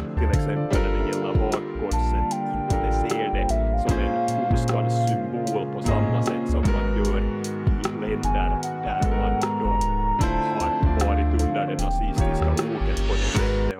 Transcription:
Already playing: analog synth pad C3 F3 A3 D4, grand piano D3 D4 E4 F4 B4 C5
0.17 sub bass D2, grand piano C5 A5
0.33 sub bass D3, grand piano A4 F5, kick, closed hi-hat
0.56 grand piano F4 D5
0.70 sub bass G1, analog synth pad D3 G3 A#3 F4, grand piano G3 D4 F4 A4, synth pluck C5, kick, closed hi-hat
0.75 grand piano A#4
1.01 synth pluck E5
1.13 closed hi-hat
1.22 synth pluck F5
1.35 kick
1.52 cross-stick, closed hi-hat
1.75 sub bass A#1
1.91 sub bass A#1, soft synth lead A5, closed hi-hat
2.31 soft synth lead G5, closed hi-hat
2.54 sub bass A1
2.68 sub bass A1, grand piano G3 D4 F4 A4, kick, closed hi-hat
2.73 grand piano A#4
3.10 synth pluck G4, cross-stick, closed hi-hat
3.33 sub bass G1
3.39 synth pluck C5
3.49 sub bass A1, soft synth lead E5, closed hi-hat
3.73 soft synth lead F5
3.86 sub bass A#1, grand piano A#2 A#3 C#4 G#4, analog synth pad C#3 G#3 F4, kick, closed hi-hat
3.91 grand piano C5
4.28 sub bass A#2, closed hi-hat
4.49 grand piano A#2 A#3 C#4 G#4, sub bass A#2, kick
4.54 grand piano C5
4.68 cross-stick, closed hi-hat
5.07 closed hi-hat
5.47 closed hi-hat
5.84 sub bass G#2, grand piano A#2 A#3 C4 G#4, kick, closed hi-hat
5.89 grand piano D#5
5.93 grand piano C#4
6.09 sub bass A#2
6.26 synth pluck G#4, cross-stick, closed hi-hat
6.49 sub bass C#2
6.54 synth pluck C#5
6.63 sub bass G#1, grand piano G#2 G#3 B3 F#4, analog synth pad D#3 B3 F#4, kick, closed hi-hat
6.68 grand piano A#4
6.75 synth pluck D#5
7.05 closed hi-hat
7.44 closed hi-hat
7.67 kick
7.84 cross-stick, closed hi-hat
8.07 sub bass F#1
8.23 sub bass F#1, soft synth lead G#5, closed hi-hat
8.63 soft synth lead F#5, closed hi-hat
8.86 sub bass G#1
9.00 sub bass G#1, grand piano G#2 G#3 B3 F#4, kick, closed hi-hat
9.05 grand piano A4
9.11 grand piano A#4
9.42 soft synth lead A#5, cross-stick, closed hi-hat
9.65 sub bass F#1
9.81 sub bass C#1, closed hi-hat
10.19 sub bass D1, grand piano D3 A3 E4 F4, analog synth pad D3 F3 A3 C4, soft synth lead A5, kick, closed hi-hat
10.23 grand piano C5
10.60 sub bass D2, closed hi-hat
10.81 sub bass D2, grand piano D3 A3 D4 F4, kick
10.86 grand piano D5
11.00 soft synth lead F5, cross-stick, closed hi-hat
11.39 synth pluck A4, closed hi-hat
11.68 synth pluck C5
11.78 sub bass D#1, analog synth pad D#3 A#3 C#4 G4, soft synth lead G5, closed hi-hat, reverse cymbal
12.16 sub bass D#1, grand piano D#3 A#3 F4 G4, kick, closed hi-hat
12.21 grand piano C#5
12.41 sub bass D#2, cross-stick
12.57 cross-stick, closed hi-hat
12.81 sub bass G#1
12.97 sub bass G1, closed hi-hat
13.34 sub bass G#1, grand piano G#2 G#3 F#4 A#4, analog synth pad D#3 G#3 B3 F#4, kick, closed hi-hat, crash
13.39 grand piano B4

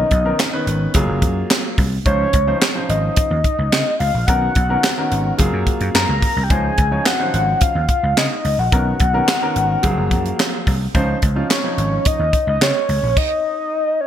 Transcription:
Already playing: soft synth lead D#5
0.11 slap bass B1, kick, closed hi-hat
0.25 grand piano D#3 B3 C#4 A#4
0.39 snare, clap, closed hi-hat
0.53 grand piano D#3 B3 C#4 B4
0.67 slap bass G#1, closed hi-hat
0.94 slap bass F#1, grand piano F#3 A#3 F4 G#4, kick, closed hi-hat
1.08 slap bass F#1
1.22 slap bass F#2, kick, closed hi-hat
1.50 snare, clap, closed hi-hat
1.78 slap bass C2, kick, open hi-hat
2.06 slap bass C#2, grand piano F3 C#4 D#4 C5, soft synth lead C#5, kick, closed hi-hat
2.33 slap bass C#2, kick, closed hi-hat
2.47 grand piano F3 C#4 D#4 C5
2.61 snare, clap, closed hi-hat
2.75 grand piano F3 C#4 D#4 C5
2.89 slap bass G#1, soft synth lead D#5, closed hi-hat
3.17 kick, closed hi-hat
3.31 slap bass D#2
3.44 kick, closed hi-hat
3.59 slap bass C#2
3.72 slap bass C#3, snare, clap, closed hi-hat
4.00 slap bass C#2, soft synth lead F5, open hi-hat
4.14 slap bass A#1
4.27 slap bass B1, grand piano D#3 B3 C#4 A#4, soft synth lead F#5, kick, closed hi-hat
4.55 slap bass B1, kick, closed hi-hat
4.69 grand piano D#3 B3 C#4 A#4
4.84 snare, clap, closed hi-hat
4.97 grand piano D#3 B3 C#4 A#4
5.11 slap bass G#1, closed hi-hat
5.38 slap bass F#1, grand piano F#3 A#3 F4 G#4, kick, closed hi-hat
5.53 slap bass F#2
5.67 kick, closed hi-hat
5.81 slap bass F#2, closed hi-hat
5.95 slap bass F#2, soft synth lead A#5, snare, clap, closed hi-hat
6.09 slap bass C#2
6.22 kick, open hi-hat
6.36 slap bass C2
6.43 soft synth lead G5
6.50 slap bass C#2, grand piano F3 C#4 D#4 C5, soft synth lead G#5, kick, closed hi-hat
6.78 slap bass C#2, kick, closed hi-hat
6.91 grand piano F3 C#4 D#4 C#5
7.06 soft synth lead F#5, snare, clap, closed hi-hat
7.19 grand piano D#3 C#4 D#4 C5
7.25 grand piano F3
7.34 slap bass G#1, closed hi-hat
7.61 soft synth lead F5, kick, closed hi-hat
7.75 slap bass D#2
7.89 kick, closed hi-hat
8.03 slap bass C#2
8.17 slap bass C#3, soft synth lead D#5, snare, clap, closed hi-hat
8.45 slap bass C#2, open hi-hat
8.58 slap bass A#1, soft synth lead F#5
8.72 slap bass B1, grand piano D#3 B3 C#4 A#4, kick, closed hi-hat
9.00 slap bass B1, kick, closed hi-hat
9.14 grand piano D#3 B3 C#4 A#4
9.28 snare, clap, closed hi-hat
9.42 grand piano D#3 B3 C#4 A#4
9.56 slap bass G#1, closed hi-hat
9.83 slap bass F#1, grand piano F3 F#3 A#3 G#4, kick, closed hi-hat
9.97 slap bass F#1
10.11 slap bass F#2, kick, closed hi-hat
10.26 closed hi-hat
10.39 snare, clap, closed hi-hat
10.67 slap bass C2, kick, open hi-hat
10.94 slap bass C#2, grand piano F3 C#4 D#4 C5, kick, closed hi-hat
11.22 slap bass C#2, kick, closed hi-hat
11.35 grand piano F3 C#4 D#4 F4
11.50 soft synth lead C#5, snare, clap, closed hi-hat
11.64 grand piano F3 C#4 D#4 C#5
11.78 slap bass G#1, closed hi-hat
12.05 soft synth lead D#5, kick, closed hi-hat
12.19 slap bass D#2
12.33 kick, closed hi-hat
12.47 slap bass C#2, soft synth lead D#5
12.61 slap bass C#3, soft synth lead C#5, snare, clap, closed hi-hat
12.89 slap bass C#2, open hi-hat
13.03 slap bass A#1
13.17 soft synth lead D#5, kick, crash
14.01 soft synth lead C#5

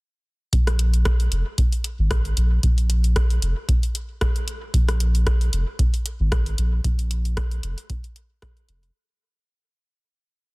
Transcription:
0.53 sub bass A#1, kick, closed hi-hat
0.67 cross-stick, closed hi-hat
0.79 closed hi-hat
0.94 closed hi-hat
1.05 kick, cross-stick, closed hi-hat
1.20 closed hi-hat
1.32 sub bass F1, closed hi-hat
1.58 kick, closed hi-hat
1.73 closed hi-hat
1.84 closed hi-hat
1.99 sub bass G#1
2.11 kick, cross-stick, closed hi-hat
2.25 closed hi-hat
2.37 sub bass A#1, closed hi-hat
2.63 sub bass A#1, kick, closed hi-hat
2.78 closed hi-hat
2.90 closed hi-hat
3.04 closed hi-hat
3.16 kick, cross-stick, closed hi-hat
3.30 closed hi-hat
3.42 sub bass F1, closed hi-hat
3.69 kick, closed hi-hat
3.83 closed hi-hat
3.95 closed hi-hat
4.21 kick, cross-stick, closed hi-hat
4.36 closed hi-hat
4.48 closed hi-hat
4.74 sub bass A#1, kick, closed hi-hat
4.88 cross-stick, closed hi-hat
5.00 closed hi-hat
5.15 closed hi-hat
5.27 kick, cross-stick, closed hi-hat
5.41 closed hi-hat
5.53 sub bass F1, closed hi-hat
5.79 kick, closed hi-hat
5.94 closed hi-hat
6.06 closed hi-hat
6.20 sub bass G#1
6.32 kick, cross-stick, closed hi-hat
6.46 closed hi-hat
6.58 sub bass A#1, closed hi-hat
6.84 sub bass A#1, kick, closed hi-hat
6.99 closed hi-hat
7.11 closed hi-hat
7.25 closed hi-hat
7.37 kick, cross-stick, closed hi-hat
7.51 closed hi-hat
7.63 sub bass F1, closed hi-hat
7.78 closed hi-hat
7.90 kick, closed hi-hat
8.04 closed hi-hat
8.16 closed hi-hat
8.42 kick, cross-stick, closed hi-hat
8.57 closed hi-hat
8.69 sub bass F1, closed hi-hat
8.83 closed hi-hat

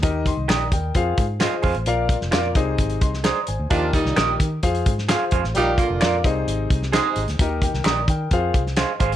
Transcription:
0.02 fingered electric bass D#2, grand piano D#3 D#4 G4 A#4 D#5, kick, closed hi-hat
0.26 grand piano D#5 C6, kick, closed hi-hat
0.37 fingered electric bass C2
0.48 fingered electric bass A#1, clean electric guitar G4 A#4 D#5, grand piano D5 A#5, finger snap, snare, closed hi-hat
0.72 fingered electric bass D#2, grand piano A#4 G5, kick, closed hi-hat
0.95 fingered electric bass F2, grand piano F4 G#4 C5 F5, kick, closed hi-hat
1.18 fingered electric bass G#2, kick, closed hi-hat
1.40 grand piano F4 G#4 C5 D#5, clean electric guitar G#4 C5 F5, finger snap, snare, closed hi-hat
1.62 fingered electric bass F2, clean electric guitar G#4 C5 F5, kick, open hi-hat
1.75 fingered electric bass A1, closed hi-hat
1.86 fingered electric bass A#1, grand piano A#2 F4 A#4 D5 F5, closed hi-hat
2.09 kick, closed hi-hat
2.21 fingered electric bass F1, snare
2.31 fingered electric bass F2, clean electric guitar F4 A#4 D5, grand piano F4 A#4 D5 F5, finger snap, snare, closed hi-hat
2.55 fingered electric bass C2, grand piano C3 D#4 G#4 C5 D#5, kick, closed hi-hat
2.78 fingered electric bass G#1, kick, closed hi-hat
2.90 closed hi-hat
3.01 fingered electric bass C2, grand piano D#5 C6, kick, closed hi-hat
3.14 snare
3.24 clean electric guitar G#4 C5 D#5, grand piano D5 A#5, finger snap, snare, closed hi-hat
3.47 fingered electric bass G#1, grand piano C5 G#5, closed hi-hat
3.60 fingered electric bass D2
3.70 fingered electric bass D#2, grand piano D#3 D#4 G4 A#4 D#5, horn section F3 D4 F4, kick, closed hi-hat
3.93 horn section A#2 G3 D#4, kick, closed hi-hat
4.05 fingered electric bass C2, snare
4.16 fingered electric bass A#1, grand piano D#4 G4 A#4 D#5, clean electric guitar G4 A#4 D#5, finger snap, snare, closed hi-hat
4.40 fingered electric bass D#3, kick, closed hi-hat
4.63 fingered electric bass F2, grand piano F4 G#4 C5 F5, kick, closed hi-hat
4.75 closed hi-hat
4.86 fingered electric bass G#2, kick, closed hi-hat
4.98 snare
5.08 grand piano F4 G#4 C5 F5, clean electric guitar G#4 C5 F5, finger snap, snare, closed hi-hat
5.31 fingered electric bass F2, clean electric guitar G#4 C5 F5, kick, closed hi-hat
5.44 fingered electric bass A1, snare
5.55 fingered electric bass A#1, grand piano A#2 F4 A#4 D5 F5, horn section G3 D#4 G4, closed hi-hat
5.78 horn section D3 A#3 F4, kick, closed hi-hat
5.90 fingered electric bass F1
6.01 fingered electric bass F2, clean electric guitar F4 A#4 D5, grand piano F4 A#4 D5 F5, finger snap, snare, closed hi-hat
6.24 fingered electric bass C2, grand piano C3 D#4 G#4 C5 D#5, kick, closed hi-hat
6.47 fingered electric bass G#1, closed hi-hat
6.70 fingered electric bass C2, kick, closed hi-hat
6.83 snare
6.92 horn section C3 G#3 D#4, grand piano D#4 G#4 C5 D#5, clean electric guitar G#4 C5 D#5, finger snap, snare, closed hi-hat
7.16 fingered electric bass G#1, closed hi-hat
7.28 fingered electric bass D2, snare, closed hi-hat
7.39 fingered electric bass D#2, grand piano D#3 D#4 G4 A#4 D#5, kick, closed hi-hat
7.62 grand piano A#4 G5, kick, closed hi-hat
7.74 fingered electric bass C2, snare
7.84 fingered electric bass A#1, clean electric guitar G4 A#4 D#5, grand piano D5 A#5, finger snap, snare, closed hi-hat
8.08 fingered electric bass D#3, grand piano A#4 G5, kick, closed hi-hat
8.31 fingered electric bass F2, grand piano F4 G#4 C5 F5, kick, closed hi-hat
8.54 fingered electric bass C2, kick, closed hi-hat
8.67 snare
8.77 clean electric guitar G#4 C5 F5, grand piano D#5 C6, finger snap, snare, closed hi-hat
9.00 fingered electric bass G#1, clean electric guitar G#4 C5 F5, grand piano C5 G#5, kick, closed hi-hat
9.12 fingered electric bass A1

